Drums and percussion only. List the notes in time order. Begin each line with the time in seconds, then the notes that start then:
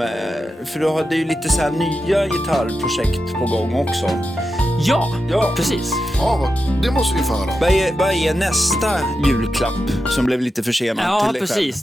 1.49 kick, closed hi-hat, tambourine
1.92 tambourine
2.02 closed hi-hat
2.32 tambourine
2.44 tambourine
2.53 snare, closed hi-hat
2.69 tambourine
2.84 tambourine
3.04 kick, closed hi-hat, tambourine
3.47 tambourine
3.56 closed hi-hat
3.87 tambourine
3.98 tambourine
4.08 snare, closed hi-hat
4.23 tambourine
4.39 tambourine
4.59 kick, closed hi-hat, tambourine
5.01 tambourine
5.11 closed hi-hat
5.42 tambourine
5.52 tambourine
5.62 snare, closed hi-hat
5.78 tambourine
5.94 tambourine
6.14 kick, closed hi-hat, tambourine
6.56 tambourine
6.66 closed hi-hat, tambourine
6.98 tambourine
7.09 tambourine
7.17 snare, closed hi-hat
7.34 tambourine
7.50 tambourine
7.69 kick, closed hi-hat, tambourine
8.11 tambourine
8.21 closed hi-hat
8.53 tambourine
8.63 tambourine
8.72 snare, closed hi-hat
8.88 tambourine
9.04 tambourine
9.23 kick, closed hi-hat, tambourine
9.65 tambourine
9.75 closed hi-hat
10.06 tambourine